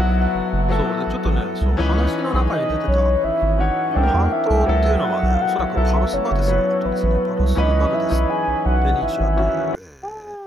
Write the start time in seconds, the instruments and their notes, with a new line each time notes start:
Already playing: grand piano F#3 B3 A4, soft synth lead F#5
0.00 sub bass B1, grand piano E4 F#4
0.35 sub bass F#1
0.53 sub bass F#1
0.69 grand piano F#3 B3 E4 A4
1.07 sub bass A1
1.25 sub bass A1
1.61 sub bass C2
1.77 sub bass C#2, grand piano E3 C#4 D#4 B4
2.31 sub bass B1, grand piano E3 C#4 D#4 G#4
2.52 soft synth lead D#5
2.70 sub bass B1
2.88 sub bass B1, soft synth lead C#5
3.24 sub bass G#1, soft synth lead E5
3.42 sub bass G#1
3.58 grand piano E3 C#4 D#4 C#5, soft synth lead F#5
3.94 sub bass C2, grand piano E3 C4 D4 A4, soft synth lead G5
4.03 grand piano A#4
4.14 sub bass E2
4.32 soft synth lead E5
4.50 sub bass C2
4.66 sub bass C#2, grand piano F#3 B3 E4 A4
5.04 soft synth lead F#5
5.23 sub bass B1
5.34 soft synth lead F5
5.41 soft synth lead F#5
5.59 sub bass B1
5.75 sub bass B1, grand piano F#3 B3 E4 A4, soft synth lead E5
6.13 sub bass F#1, soft synth lead C#5
6.31 sub bass F#1
6.47 grand piano F#3 B3 E4 B4
6.85 sub bass A1, soft synth lead B4
7.03 sub bass A1
7.39 sub bass C2
7.55 sub bass C#2, grand piano E3 C#4 D#4 B4, soft synth lead D#5
7.94 soft synth lead E5
8.09 sub bass B1, grand piano E3 C#4 D#4 B4
8.30 soft synth lead G#5
8.48 sub bass B1
8.66 sub bass B1, soft synth lead F#5
9.02 sub bass G#1, soft synth lead E5
9.20 sub bass G#1
9.36 grand piano D#3 E3 C#4 F#4
9.72 grand piano E3